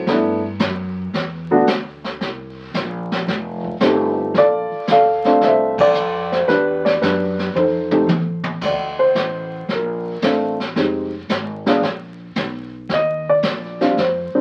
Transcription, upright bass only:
0.07 0.58 G2 medium
0.60 1.12 F#2 medium
1.13 1.65 E2 medium
1.67 2.19 D2 medium
2.21 2.72 C2 medium
2.74 3.26 A#1 medium
3.28 3.79 F1 medium
3.81 4.32 G1 medium
4.34 4.68 A#1 medium
4.71 muted upright bass stroke soft
4.88 5.40 D2 loud
5.42 5.93 C2 medium
5.94 6.46 F2 medium
6.48 7.00 E2 medium
7.02 7.53 F#2 medium
7.54 8.06 F2 medium
8.07 8.59 A2 medium
8.62 9.13 D2 medium
9.15 9.67 A1 medium
9.68 10.20 A#1 medium
10.22 10.74 A1 medium
10.76 11.28 F1 medium
11.29 11.81 G#1 medium
11.82 12.34 A#1 medium
12.36 12.88 B1 medium
12.89 13.41 D#2 medium
13.43 13.95 A#1 medium
13.97 14.31 F2 medium
14.33 muted upright bass stroke soft

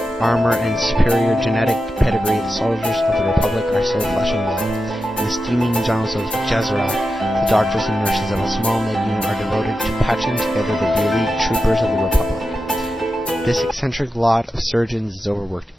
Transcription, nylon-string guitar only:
0.00 0.40 C4 medium
0.00 0.40 E4 soft
0.00 0.40 A4 medium
0.23 0.79 E2 medium
0.51 0.80 C4 soft
0.51 0.81 E4 soft
0.51 0.81 A4 medium
0.81 1.05 C4 soft
0.81 1.05 E4 soft
0.81 1.05 A4 medium
1.11 1.67 C3 medium
1.37 1.66 C4 medium
1.37 1.66 E4 soft
1.37 1.67 G4 medium
1.67 2.14 C4 soft
1.67 2.14 E4 soft
1.67 2.15 G4 medium
1.98 2.54 G2 medium
2.26 2.54 C4 soft
2.26 2.54 E4 soft
2.26 2.54 G4 medium
2.55 2.78 C4 soft
2.55 2.79 E4 soft
2.55 2.79 G4 medium
2.86 3.42 E3 medium
3.13 3.41 B3 soft
3.13 3.41 E4 soft
3.13 3.42 G#4 medium
3.42 3.89 B3 medium
3.42 3.89 E4 soft
3.42 3.89 G#4 medium
3.71 4.28 B2 medium
4.00 4.29 B3 soft
4.00 4.29 E4 soft
4.00 4.30 G#4 medium
4.30 4.53 B3 medium
4.30 4.53 E4 soft
4.30 4.54 G#4 medium
4.59 5.15 A2 medium
4.88 5.17 C4 soft
4.88 5.18 E4 soft
4.88 5.18 A4 medium
5.18 5.64 C4 soft
5.18 5.65 E4 soft
5.18 5.65 A4 medium
5.47 6.03 E2 medium
5.75 6.03 C4 soft
5.75 6.04 E4 soft
5.75 6.04 A4 medium
6.04 6.27 C4 soft
6.04 6.27 E4 soft
6.04 6.28 A4 medium
6.34 6.89 C3 medium
6.62 6.91 C4 medium
6.62 6.91 E4 soft
6.62 6.91 G4 medium
6.92 7.38 C4 medium
6.92 7.38 E4 soft
6.92 7.38 G4 medium
7.20 7.76 G2 medium
7.49 7.77 C4 medium
7.49 7.77 E4 soft
7.49 7.78 G4 medium
7.78 8.24 C4 medium
7.78 8.25 E4 soft
7.78 8.25 G4 medium
8.06 8.63 G2 medium
8.36 8.64 C4 medium
8.36 8.65 E4 soft
8.36 8.65 G4 medium
8.65 9.11 C4 medium
8.65 9.12 E4 soft
8.65 9.12 G4 medium
8.94 9.50 G2 medium
9.23 9.51 C4 soft
9.23 9.51 E4 soft
9.23 9.52 G4 medium
9.52 9.75 C4 medium
9.52 9.75 E4 soft
9.52 9.75 G4 medium
9.82 10.37 A2 medium
10.10 10.37 C4 medium
10.10 10.37 E4 medium
10.10 10.38 A4 medium
10.38 10.85 C4 medium
10.38 10.85 E4 soft
10.38 10.85 A4 medium
10.68 11.24 E2 medium
10.97 11.25 C4 medium
10.97 11.25 E4 soft
10.97 11.26 A4 medium
11.26 11.72 C4 medium
11.26 11.72 E4 soft
11.26 11.73 A4 medium
11.56 12.11 E2 medium
11.83 12.12 C4 medium
11.83 12.11 E4 soft
11.83 12.12 A4 medium
12.12 12.59 C4 medium
12.12 12.58 E4 soft
12.12 12.59 A4 medium
12.41 12.97 E2 medium
12.70 12.99 C4 medium
12.70 12.99 E4 soft
12.70 13.00 A4 medium
13.00 13.23 C4 soft
13.00 13.23 E4 soft
13.00 13.23 A4 medium
13.28 13.71 E2 medium
13.56 13.71 B3 medium
13.56 13.71 E4 soft
13.56 13.71 G#4 medium

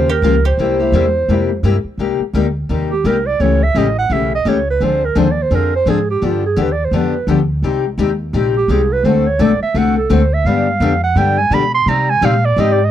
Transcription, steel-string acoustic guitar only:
0.23 0.34 C#3 medium
0.23 0.34 F3 medium
0.23 0.34 A#3 medium
0.23 0.35 F4 medium
0.23 0.35 G4 medium
0.59 0.79 C3 medium
0.59 0.79 G3 medium
0.59 0.79 A#3 medium
0.59 0.79 E4 medium
0.59 0.78 G4 medium
0.79 0.93 A#3 soft
0.79 0.93 E4 medium
0.79 0.93 G4 medium
0.93 1.04 C3 medium
0.93 1.04 G3 medium
0.93 1.05 A#3 medium
0.93 1.05 E4 medium
0.93 1.05 G4 medium
1.29 1.49 C3 medium
1.29 1.49 G3 medium
1.29 1.50 A#3 medium
1.29 1.50 E4 medium
1.29 1.50 G4 medium
1.64 1.75 C3 medium
1.64 1.75 G3 medium
1.64 1.75 A#3 medium
1.64 1.75 E4 medium
1.64 1.75 G4 medium
1.99 2.19 C3 medium
1.99 2.20 G3 medium
1.99 2.20 A#3 medium
1.99 2.20 D#4 medium
1.99 2.20 G4 medium
2.35 2.45 C3 medium
2.35 2.45 G3 medium
2.35 2.45 A#3 medium
2.35 2.46 D#4 medium
2.35 2.46 G4 medium
2.69 2.90 C3 medium
2.69 2.90 G3 medium
2.69 2.90 A#3 medium
2.69 2.90 D#4 medium
2.69 2.91 G4 medium
3.05 3.16 C3 medium
3.05 3.16 G3 medium
3.05 3.16 A#3 medium
3.05 3.16 D#4 medium
3.05 3.16 G4 medium
3.40 3.60 C#3 medium
3.40 3.61 E3 medium
3.40 3.61 A3 medium
3.40 3.61 C#4 medium
3.40 3.61 G4 medium
3.75 3.86 C#3 medium
3.75 3.86 E3 medium
3.75 3.86 A3 medium
3.75 3.87 C#4 medium
3.75 3.87 G4 medium
4.10 4.31 C#3 medium
4.10 4.31 E3 medium
4.10 4.31 A3 medium
4.10 4.31 C#4 medium
4.10 4.31 G4 medium
4.45 4.56 C#3 medium
4.45 4.57 E3 medium
4.45 4.57 A3 medium
4.45 4.57 C#4 medium
4.45 4.57 G4 medium
4.81 5.01 D3 medium
4.81 5.01 F3 medium
4.81 5.02 C4 medium
4.81 5.02 D4 medium
4.81 5.02 G#4 medium
5.15 5.27 D3 medium
5.15 5.27 F3 loud
5.15 5.27 C4 medium
5.15 5.27 D4 medium
5.15 5.27 G#4 medium
5.51 5.72 D3 medium
5.51 5.72 F3 medium
5.51 5.72 C4 medium
5.51 5.72 D4 medium
5.51 5.72 G#4 medium
5.87 5.98 D3 medium
5.87 5.98 F3 medium
5.87 5.98 C4 medium
5.87 5.98 D4 medium
5.87 5.98 G#4 medium
6.22 6.42 D3 medium
6.22 6.43 F3 medium
6.22 6.43 B3 medium
6.22 6.43 D4 medium
6.22 6.43 G4 medium
6.56 6.68 D3 medium
6.56 6.68 F3 medium
6.56 6.68 B3 medium
6.56 6.68 D4 medium
6.56 6.69 G4 medium
6.93 7.13 D3 medium
6.93 7.13 F3 medium
6.93 7.14 B3 medium
6.93 7.14 D4 medium
6.93 7.14 G4 medium
7.28 7.39 D3 medium
7.28 7.39 F3 medium
7.28 7.39 B3 medium
7.28 7.39 D4 medium
7.28 7.39 G4 medium
7.63 7.84 C3 medium
7.63 7.84 G3 medium
7.63 7.84 C4 medium
7.63 7.84 D#4 medium
7.63 7.84 G4 medium
7.98 8.09 C3 medium
7.98 8.10 G3 medium
7.98 8.10 C4 medium
7.98 8.10 D#4 medium
7.98 8.10 G4 medium
8.34 8.54 C3 medium
8.34 8.54 G3 medium
8.34 8.54 C4 medium
8.34 8.55 D#4 medium
8.34 8.55 G4 medium
8.69 8.80 C3 medium
8.69 8.80 G3 medium
8.69 8.80 C4 medium
8.69 8.81 D#4 medium
8.69 8.81 G4 medium
9.05 9.25 D3 medium
9.05 9.25 A3 medium
9.05 9.25 C4 medium
9.05 9.26 F#4 medium
9.05 9.26 A4 medium
9.39 9.50 D3 medium
9.39 9.51 A3 medium
9.39 9.51 C4 medium
9.39 9.51 F#4 medium
9.39 9.51 A4 medium
9.75 9.95 D3 medium
9.75 9.95 A3 medium
9.75 9.96 C4 medium
9.75 9.96 F#4 medium
9.75 9.96 A4 medium
10.10 10.21 D3 medium
10.10 10.21 A3 medium
10.10 10.21 C4 medium
10.10 10.21 F#4 medium
10.10 10.21 A4 medium
10.46 10.66 D3 medium
10.46 10.66 G3 medium
10.46 10.67 B3 medium
10.46 10.67 D4 medium
10.46 10.67 G4 medium
10.81 10.92 D3 medium
10.81 10.92 G3 medium
10.81 10.92 B3 loud
10.81 10.92 D4 medium
10.81 10.92 G4 loud
11.16 11.37 D3 medium
11.16 11.37 G3 medium
11.16 11.37 B3 medium
11.16 11.37 D4 medium
11.16 11.37 G4 medium
11.52 11.62 D3 medium
11.52 11.62 G3 medium
11.52 11.63 B3 medium
11.52 11.63 D4 medium
11.52 11.63 G4 loud
11.87 12.07 C3 medium
11.87 12.07 G3 medium
11.87 12.08 C4 medium
11.87 12.08 D#4 medium
11.87 12.08 G4 medium
11.87 12.08 D5 medium
12.22 12.33 C3 medium
12.22 12.33 G3 medium
12.22 12.33 C4 medium
12.22 12.33 D#4 medium
12.22 12.33 G4 loud
12.22 12.33 D5 medium
12.58 12.78 C3 medium
12.58 12.78 G3 medium
12.58 12.78 C4 medium
12.58 12.78 D#4 medium
12.58 12.78 G4 medium
12.58 12.78 D5 medium

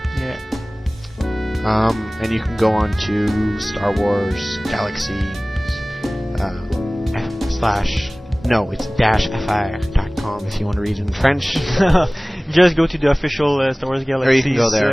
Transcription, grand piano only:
0.00 0.81 A3 medium
0.00 0.82 C#4 medium
0.00 0.83 E4 soft
0.00 0.84 F#4 medium
1.18 3.22 A3 medium
1.18 3.23 C#4 medium
1.18 3.24 D#4 medium
1.24 3.25 F#4 medium
3.26 3.92 A3 soft
3.26 3.96 C#4 soft
3.26 3.97 D#4 soft
3.26 3.97 F#4 medium
3.93 5.98 A3 medium
3.93 5.99 B3 medium
3.93 6.00 D4 medium
3.99 6.01 F#4 medium
6.02 6.72 A3 medium
6.02 6.72 C4 medium
6.02 6.73 D4 medium
6.02 6.73 F4 medium
6.70 9.09 G#3 medium
6.70 9.09 B3 medium
6.70 9.10 C#4 medium
6.75 9.11 E4 medium
8.45 8.78 C#5 soft
8.45 8.78 E5 medium
8.80 9.00 A4 medium
8.80 9.00 C#5 medium
9.01 9.34 F#4 soft
9.01 9.12 A4 medium
9.11 9.21 E3 medium
9.11 11.86 C#4 medium
9.11 11.54 A4 medium
9.17 11.88 F#3 medium
9.17 11.87 E4 medium
11.55 11.76 F#4 medium
11.55 11.76 A4 medium
11.77 11.89 A4 soft
11.77 11.89 C#5 medium
11.89 12.11 G#4 medium
11.89 12.10 B4 medium

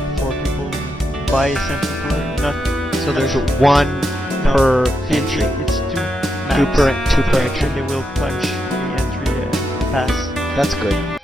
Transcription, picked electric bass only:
0.00 0.19 D3 medium
0.18 0.37 D2 loud
0.45 0.65 D2 medium
0.73 0.93 D2 medium
1.00 1.20 D2 medium
1.28 1.48 E2 loud
1.55 1.75 E2 loud
1.83 2.03 E2 loud
2.10 2.30 E3 medium
2.38 2.58 E2 loud
2.65 2.85 E2 loud
2.93 3.13 E2 loud
3.20 3.48 E2 loud
3.48 3.68 F#2 loud
3.75 3.95 F#2 loud
4.03 4.23 F#2 loud
4.30 4.50 F#3 loud
4.58 4.78 F#2 loud
4.86 5.05 F#2 loud
5.13 5.33 F#2 loud
5.41 5.60 F#2 medium
5.68 5.88 F#2 loud
5.96 6.16 F#2 loud
6.23 6.43 F#2 loud
6.51 6.70 F#3 loud
6.78 6.98 F#2 loud
7.06 7.26 F#2 loud
7.33 7.53 F#2 medium
7.61 8.01 F#2 loud
8.16 8.36 F#2 loud
8.44 8.63 F#2 loud
8.71 8.91 F#3 medium
8.98 9.18 F#2 loud
9.26 9.46 F#2 loud
9.54 9.73 F#2 loud
9.81 10.01 F#2 loud
10.08 10.28 E2 loud
10.36 10.56 E2 medium
10.63 10.83 E2 medium
10.91 11.11 E3 medium

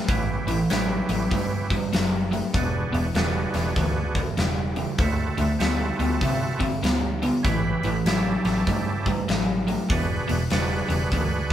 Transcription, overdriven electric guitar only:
0.09 0.44 A2 medium
0.09 0.44 E3 medium
0.47 0.68 A2 medium
0.47 0.68 E3 medium
0.70 1.05 A2 medium
0.70 1.06 F#3 medium
1.09 1.29 A2 medium
1.09 1.30 F#3 medium
1.31 1.66 A2 medium
1.31 1.67 G3 medium
1.70 1.91 A2 medium
1.70 1.91 G3 medium
1.93 2.28 A2 medium
1.93 2.28 F#3 medium
2.32 2.52 A2 medium
2.32 2.52 F#3 medium
2.54 2.89 E2 medium
2.54 2.90 B2 medium
2.92 3.13 E2 medium
2.92 3.13 B2 medium
3.15 3.50 E2 medium
3.15 3.50 C#3 medium
3.55 3.75 E2 medium
3.55 3.75 C#3 medium
3.77 4.12 E2 medium
3.77 4.12 D3 medium
4.15 4.36 E2 medium
4.15 4.36 D3 medium
4.37 4.73 E2 medium
4.37 4.73 C#3 medium
4.76 4.97 E2 medium
4.76 4.97 C#3 medium
4.98 5.34 D3 medium
4.98 5.34 A3 medium
5.38 5.58 D3 medium
5.38 5.58 A3 medium
5.61 5.96 D3 medium
5.61 5.96 B3 medium
5.99 6.20 D3 medium
5.99 6.20 B3 medium
6.21 6.57 D3 medium
6.21 6.57 C4 medium
6.59 6.80 D3 medium
6.59 6.80 C4 medium
6.83 7.18 D3 medium
6.83 7.18 B3 medium
7.22 7.42 D3 medium
7.22 7.43 B3 medium
7.45 7.80 A2 medium
7.45 7.80 E3 medium
7.85 8.04 A2 medium
7.85 8.04 E3 medium
8.06 8.41 A2 medium
8.06 8.41 F#3 medium
8.45 8.65 A2 medium
8.45 8.65 F#3 medium
8.68 9.02 A2 medium
8.68 9.02 G3 medium
9.07 9.26 A2 medium
9.07 9.26 G3 medium
9.28 9.63 A2 medium
9.28 9.63 F#3 medium
9.68 9.87 A2 medium
9.68 9.88 F#3 medium
9.89 10.24 E2 medium
9.89 10.25 B2 medium
10.28 10.48 E2 medium
10.28 10.48 B2 medium
10.51 10.85 E2 medium
10.51 10.86 C#3 medium
10.89 11.09 E2 medium
10.89 11.09 C#3 medium
11.13 11.47 E2 medium
11.13 11.47 D3 medium

